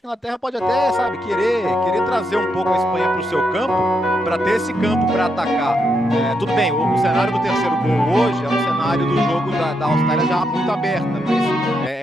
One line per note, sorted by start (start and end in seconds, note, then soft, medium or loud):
0.59 1.63 F#2 soft
0.59 0.89 F#3 soft
0.76 1.79 A#4 soft
0.94 1.07 F#4 soft
0.94 1.30 F#4 soft
0.94 1.07 A#4 soft
0.94 1.01 C#5 soft
1.13 1.43 F4 soft
1.31 1.43 F#4 soft
1.31 1.97 F#4 soft
1.31 1.43 A#4 soft
1.31 1.37 C#5 soft
1.48 2.48 C#4 soft
1.64 2.65 F#2 soft
1.64 1.92 F#3 soft
1.81 2.67 A#4 soft
1.98 2.32 F#4 soft
1.98 2.11 F#4 soft
1.98 2.11 A#4 soft
1.98 2.04 C#5 soft
2.16 2.45 F4 soft
2.33 2.45 F#4 soft
2.33 2.97 F#4 soft
2.33 2.45 A#4 soft
2.33 2.39 C#5 soft
2.50 2.67 C#4 soft
2.65 3.67 F#2 soft
2.65 2.93 F#3 medium
2.82 3.84 B4 soft
2.98 3.11 F#4 soft
2.98 3.33 F#4 soft
2.98 3.11 B4 soft
2.98 3.05 D#5 soft
3.16 3.46 F4 soft
3.33 3.45 F#4 soft
3.33 4.01 F#4 soft
3.33 3.46 B4 soft
3.33 3.41 D#5 soft
3.51 4.56 D#4 soft
3.68 4.73 F#2 medium
3.68 3.96 F#3 medium
3.85 4.75 B4 soft
4.01 4.14 F#4 soft
4.01 4.38 F#4 soft
4.01 4.16 B4 soft
4.01 4.09 D#5 soft
4.21 4.51 F4 soft
4.38 4.51 F#4 soft
4.38 5.07 F#4 soft
4.38 4.52 B4 soft
4.38 4.45 D#5 soft
4.57 4.75 D#4 soft
4.73 5.02 F#1 soft
4.73 5.02 F#2 soft
4.73 5.79 F#2 soft
4.90 5.43 C#4 soft
4.90 5.10 F#5 soft
5.09 5.17 C#4 soft
5.09 6.11 F#4 soft
5.09 5.18 A#4 soft
5.09 5.17 C#5 soft
5.09 5.28 D#5 medium
5.27 6.28 A#4 soft
5.27 5.46 C#5 soft
5.44 5.52 C#4 soft
5.44 5.93 C#4 soft
5.44 5.54 A#4 soft
5.44 5.52 C#5 soft
5.44 5.61 F#5 medium
5.61 5.79 C#3 soft
5.61 5.78 F5 medium
5.77 6.06 A#1 soft
5.77 6.06 A#2 soft
5.77 6.82 A#2 soft
5.77 5.96 F#5 medium
5.94 6.46 C#4 soft
5.94 6.12 G#5 medium
6.11 6.19 C#4 soft
6.11 6.82 F#4 soft
6.11 6.21 A#4 soft
6.11 6.19 C#5 soft
6.11 6.31 A#5 soft
6.29 6.82 A#4 soft
6.29 6.46 G#5 medium
6.46 6.54 C#4 soft
6.46 6.82 C#4 soft
6.46 6.57 A#4 soft
6.46 6.55 C#5 soft
6.46 6.66 F#5 medium
6.64 6.82 A#3 soft
6.64 6.81 A#5 medium
6.79 7.08 B1 soft
6.79 7.08 B2 medium
6.79 7.80 B2 soft
6.79 7.33 G5 medium
6.96 7.48 B3 soft
7.13 7.21 B3 soft
7.13 8.14 D4 soft
7.13 7.23 G4 soft
7.13 7.22 D5 soft
7.31 8.31 G4 soft
7.31 7.50 A5 medium
7.48 7.56 B3 soft
7.48 7.96 B3 soft
7.48 7.59 G4 soft
7.48 7.57 D5 soft
7.48 7.66 B5 medium
7.65 8.66 G3 soft
7.65 7.80 G5 medium
7.81 8.09 B1 soft
7.81 8.84 B2 soft
7.81 8.09 B2 medium
7.81 7.87 G5 medium
7.97 8.49 B3 soft
7.97 8.03 A5 medium
8.14 8.22 B3 soft
8.14 8.84 D4 soft
8.14 8.24 G4 soft
8.14 8.24 D5 soft
8.14 8.20 B5 medium
8.32 8.84 G4 soft
8.32 8.38 C#6 medium
8.49 8.84 B3 soft
8.49 8.58 B3 soft
8.49 8.58 G4 soft
8.49 8.57 D5 soft
8.49 8.83 D6 medium
8.67 8.84 G3 soft
8.82 9.11 C#2 soft
8.82 9.11 C#3 medium
8.82 9.87 C#3 soft
8.82 9.35 C#6 medium
9.00 9.50 G#3 soft
9.16 9.25 G#3 soft
9.16 9.87 F4 soft
9.16 9.25 F4 soft
9.16 9.24 C#5 soft
9.34 9.86 G#4 soft
9.34 9.51 G#5 medium
9.51 9.86 G#3 soft
9.51 9.60 G#3 soft
9.51 9.60 F4 soft
9.51 9.60 C#5 soft
9.51 9.85 G#5 medium
9.68 9.86 C#4 soft
9.84 10.13 D#2 soft
9.84 10.93 D#3 soft
9.84 10.14 D#3 medium
9.84 10.38 B5 medium
10.02 10.54 F#3 soft
10.19 10.27 B3 soft
10.19 11.26 F#4 soft
10.19 10.28 F#4 soft
10.19 10.28 F#5 soft
10.36 10.93 B4 soft
10.36 10.54 A#5 medium
10.54 11.08 F#3 soft
10.54 10.63 B3 soft
10.54 10.62 F#4 soft
10.54 10.64 F#5 soft
10.54 10.75 G#5 medium
10.73 10.93 D#4 soft
10.73 10.91 F#5 medium
10.91 11.21 C#2 soft
10.91 11.88 C#3 soft
10.91 11.22 C#3 medium
10.91 11.88 C#6 medium
11.09 11.63 F#3 soft
11.27 11.35 A#3 soft
11.27 11.88 F#4 soft
11.27 11.45 F#4 medium
11.27 11.35 F#5 soft
11.45 11.64 D#4 soft
11.45 11.88 A#4 soft
11.64 11.88 F#3 soft
11.64 11.73 A#3 soft
11.64 11.83 C#4 soft
11.64 11.72 F#5 soft
11.82 11.88 C#4 soft
11.82 11.88 F#4 soft